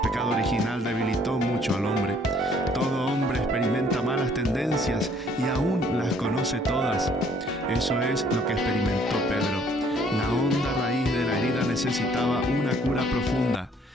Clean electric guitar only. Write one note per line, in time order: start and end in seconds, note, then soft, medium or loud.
0.31 0.49 F3 medium
0.31 0.49 B3 medium
0.31 0.49 D4 medium
0.31 0.48 F4 medium
0.86 1.04 F3 medium
0.86 1.04 B3 medium
0.86 1.04 D4 medium
0.86 1.03 F4 medium
1.41 1.59 F3 medium
1.41 1.59 B3 medium
1.41 1.59 D4 medium
1.41 1.58 F4 medium
1.97 2.14 F3 medium
1.97 2.14 B3 medium
1.97 2.14 D4 medium
1.97 2.14 F4 medium
2.52 2.70 E3 medium
2.52 2.70 A#3 medium
2.52 2.69 C#4 medium
2.52 2.69 F#4 medium
3.08 3.25 E3 medium
3.08 3.25 A#3 medium
3.08 3.25 C#4 medium
3.08 3.24 F#4 medium
3.63 3.81 E3 medium
3.63 3.80 A#3 medium
3.63 3.80 C#4 medium
3.63 3.79 F#4 medium
4.17 4.35 E3 medium
4.17 4.35 A#3 medium
4.17 4.35 C#4 medium
4.17 4.34 F#4 medium
4.72 4.90 A3 medium
4.72 4.90 D4 medium
4.72 4.89 F#4 medium
5.27 5.45 A3 medium
5.27 5.45 D4 medium
5.27 5.44 F#4 medium
5.82 6.00 A3 medium
5.82 6.00 D4 medium
5.82 5.99 F#4 medium
6.38 6.56 A3 medium
6.38 6.55 D4 medium
6.38 6.55 F#4 medium
6.92 7.11 E3 medium
6.92 7.10 A#3 medium
6.92 7.10 C#4 medium
6.92 7.10 F#4 medium
7.48 7.66 E3 medium
7.48 7.66 A#3 medium
7.48 7.65 C#4 medium
7.48 7.65 F#4 medium
8.02 8.20 E3 medium
8.02 8.20 A#3 medium
8.02 8.20 C#4 medium
8.02 8.19 F#4 medium
8.58 8.76 E3 medium
8.58 8.76 A#3 medium
8.58 8.75 C#4 medium
8.58 8.75 F#4 medium
9.13 9.31 A3 medium
9.13 9.30 D4 medium
9.13 9.30 F#4 medium
9.67 9.86 A3 medium
9.67 9.85 D4 medium
9.67 9.85 F#4 medium
10.22 10.41 A3 medium
10.22 10.40 D4 medium
10.22 10.40 F#4 medium
10.77 10.96 A3 medium
10.77 10.95 D4 medium
10.77 10.95 F#4 medium
11.32 11.51 E3 medium
11.32 11.50 B3 medium
11.32 11.50 D4 medium
11.32 11.50 G4 medium
11.87 12.06 E3 medium
11.87 12.06 B3 medium
11.87 12.05 D4 medium
11.87 12.05 G4 medium
12.42 12.61 E3 medium
12.42 12.61 B3 medium
12.42 12.61 D4 medium
12.42 12.60 G4 medium
12.98 13.17 E3 medium
12.98 13.16 B3 medium
12.98 13.16 D4 medium
12.98 13.16 G4 medium